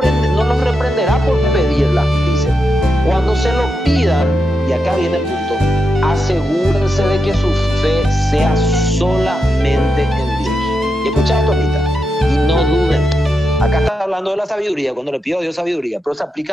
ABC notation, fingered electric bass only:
X:1
M:4/4
L:1/16
Q:"Swing 16ths" 1/4=86
K:Dmix
V:1 name="Fingered electric bass" clef=bass
D,,4- D,, z C,,4 D,,4 B,,,2 | C,,4- C,, z E,,8- E,,2 | G,,,4- G,,, z F,,,4 G,,,4 G,,,2 | A,,,4- A,,, z C,,8- C,,2 |
D,,4- D,, z C,,4 D,,4 B,,,2 |]